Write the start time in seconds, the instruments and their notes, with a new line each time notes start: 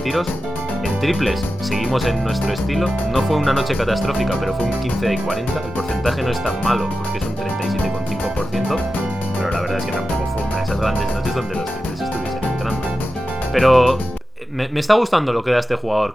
Already playing: upright bass F2, nylon-string guitar F3 C4, cavaquinho A4 D5 F5
0.00 nylon-string guitar D4 A4
0.10 cavaquinho D4 A4 D5 F5, pandeiro
0.27 upright bass F2, nylon-string guitar C3, pandeiro
0.43 nylon-string guitar C4 D4 A4, cavaquinho A4 D5 F5, pandeiro
0.56 cavaquinho D4 A4 D5 F5, pandeiro
0.68 nylon-string guitar G3 B3 D4, cavaquinho A4 D5 F5, pandeiro
0.85 upright bass G2, nylon-string guitar G2, cavaquinho D4 G4 B4 D5, pandeiro
1.01 pandeiro
1.13 nylon-string guitar G3 B3 D4, cavaquinho D4 G4 B4 D5, pandeiro
1.26 upright bass D2, cavaquinho D4 G4 B4 D5, pandeiro
1.43 upright bass G2, nylon-string guitar D3, pandeiro
1.59 nylon-string guitar G3 B3 D4, cavaquinho G4 B4 D5, pandeiro
1.71 cavaquinho D4 G4 B4 D5, pandeiro
1.84 upright bass D2, nylon-string guitar G3 D4 E4, cavaquinho G4 B4 D5, pandeiro
2.01 upright bass C2, nylon-string guitar C3, cavaquinho D4 G4 C5 E5, pandeiro
2.16 pandeiro
2.29 nylon-string guitar G3 D4 E4, pandeiro
2.41 cavaquinho D4 G4 C5 E5, pandeiro
2.58 upright bass C2, nylon-string guitar G3, pandeiro
2.74 nylon-string guitar G3 D4 E4, cavaquinho G4 C5 E5, pandeiro
2.86 cavaquinho D4 G4 C5 E5, pandeiro
2.98 cavaquinho G4 C5 E5, pandeiro
3.15 upright bass G2, nylon-string guitar C3 G3 D4 E4, cavaquinho D4 G4 C5 E5, pandeiro
3.30 pandeiro
3.43 nylon-string guitar G3 D4 E4, cavaquinho D4 G4 C5 E5, pandeiro
3.56 upright bass G2, cavaquinho D4 G4 C5 E5, pandeiro
3.73 upright bass G1, nylon-string guitar G3, pandeiro
3.89 upright bass A1, nylon-string guitar G3 D4 E4, cavaquinho G4 C5 E5, pandeiro
4.01 upright bass A#1, cavaquinho D4 G4 C5 E5, pandeiro
4.15 upright bass C2, nylon-string guitar G3 C4 E4, cavaquinho G4 C5 E5, pandeiro
4.32 upright bass C2, nylon-string guitar C3, cavaquinho E4 G4 C5 E5, pandeiro
4.47 pandeiro
4.60 nylon-string guitar G3 C4 E4, pandeiro
4.72 cavaquinho E4 G4 C5 E5, pandeiro
4.89 upright bass E2, nylon-string guitar G3, pandeiro
5.05 nylon-string guitar G3 C4 E4, cavaquinho G4 C5 E5, pandeiro
5.17 cavaquinho E4 G4 C5 E5, pandeiro
5.30 cavaquinho G4 C5 E5, pandeiro
5.47 upright bass F2, nylon-string guitar F3 C4 G4 A4, cavaquinho A4 C5 F5 G5, pandeiro
5.63 pandeiro
5.75 nylon-string guitar C4 G4 A4, cavaquinho A4 C5 F5 G5, pandeiro
5.88 upright bass C2, cavaquinho A4 C5 F5 G5, pandeiro
6.05 upright bass F2, nylon-string guitar C3, pandeiro
6.21 nylon-string guitar C4 G4 A4, cavaquinho C5 F5 G5, pandeiro
6.33 cavaquinho A4 C5 F5 G5, pandeiro
6.46 upright bass F2, nylon-string guitar D4 G4 A#4, cavaquinho C5 F5 G5, pandeiro
6.63 upright bass G2, nylon-string guitar G3, cavaquinho D4 A#4 D5 G5, pandeiro
6.78 pandeiro
6.91 nylon-string guitar D4 G4 A#4, pandeiro
7.04 cavaquinho D4 A#4 D5 G5, pandeiro
7.21 upright bass G#2, nylon-string guitar D3, pandeiro
7.36 nylon-string guitar D4 G4 A#4, cavaquinho A#4 D5 G5, pandeiro
7.49 cavaquinho D4 A#4 D5 G5, pandeiro
7.62 nylon-string guitar G3 C4 E4, cavaquinho A#4 D5 G5, pandeiro
7.79 upright bass A2, nylon-string guitar A2, cavaquinho A4 C5 E5 G5, pandeiro
7.94 pandeiro
8.06 nylon-string guitar G3 C4 E4, cavaquinho A4 C5 E5 G5, pandeiro
8.20 upright bass E2, cavaquinho A4 C5 E5 G5, pandeiro
8.36 upright bass A2, nylon-string guitar E3, pandeiro
8.52 nylon-string guitar G3 C4 E4, cavaquinho C5 E5 G5, pandeiro
8.65 cavaquinho A4 C5 E5 G5, pandeiro
8.77 upright bass D2, cavaquinho C5 E5 G5, pandeiro
8.93 upright bass G2, nylon-string guitar G2 F3 B3 D4, cavaquinho D4 G4 B4 F5, pandeiro
9.10 pandeiro
9.21 nylon-string guitar F3 B3 D4, pandeiro
9.34 cavaquinho D4 G4 B4 F5, pandeiro
9.51 upright bass G2, nylon-string guitar D3, pandeiro
9.67 nylon-string guitar F3 B3 D4, cavaquinho G4 B4 F5, pandeiro
9.79 cavaquinho D4 G4 B4 F5, pandeiro
9.92 cavaquinho G4 B4 F5, pandeiro
10.09 upright bass C2, nylon-string guitar C3 A#3 E4 G4, cavaquinho E4 A#4 C5 E5, pandeiro
10.25 pandeiro
10.38 nylon-string guitar A#3 E4 G4, cavaquinho E4 A#4 C5 E5, pandeiro
10.51 upright bass G2, cavaquinho E4 A#4 C5 E5, pandeiro
10.68 upright bass C2, nylon-string guitar G2, pandeiro
10.83 nylon-string guitar A#3 E4 G4, cavaquinho A#4 C5 E5, pandeiro
10.95 cavaquinho E4 A#4 C5 E5, pandeiro
11.09 upright bass C2, cavaquinho A#4 C5 E5, pandeiro
11.25 upright bass F2, nylon-string guitar F3 A3 C4 G4, cavaquinho A4 C5 F5 G5, pandeiro
11.41 pandeiro
11.54 nylon-string guitar A3 C4 G4, pandeiro
11.67 cavaquinho A4 C5 F5 G5, pandeiro
11.84 upright bass F2, nylon-string guitar C3, pandeiro
11.99 nylon-string guitar A3 C4 G4, cavaquinho C5 F5 G5, pandeiro
12.12 cavaquinho A4 C5 F5 G5, pandeiro
12.24 nylon-string guitar A3 C4 G4, cavaquinho C5 F5 G5, pandeiro
12.42 upright bass C2, nylon-string guitar F3 A3 C4 G4, cavaquinho A4 C5 F5 G5, pandeiro
12.58 pandeiro
12.70 nylon-string guitar A3 C4 G4, cavaquinho A4 C5 F5 G5, pandeiro
12.82 upright bass C2, cavaquinho A4 C5 F5 G5, pandeiro
12.99 upright bass F2, nylon-string guitar C3, pandeiro
13.14 nylon-string guitar A3 C4 G4, cavaquinho C5 F5 G5, pandeiro
13.27 cavaquinho A4 C5 F5 G5, pandeiro
13.40 upright bass C2, cavaquinho C5 F5 G5, pandeiro
13.57 upright bass F2, nylon-string guitar F3 A3 C4 F4, pandeiro
13.72 nylon-string guitar A3 C4 F4, pandeiro
13.87 pandeiro
13.98 nylon-string guitar A3 C4 F4, pandeiro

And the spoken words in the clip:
tiros. En triples seguimos en nuestro estilo. No fue una noche catastrófica, pero fue un 15 de 40. El porcentaje no es tan malo porque es un 37,5%, pero la verdad es que tampoco fue una de esas grandes noches donde los triples estuviesen entrando. Pero eh, me, me está gustando lo que da este jugador.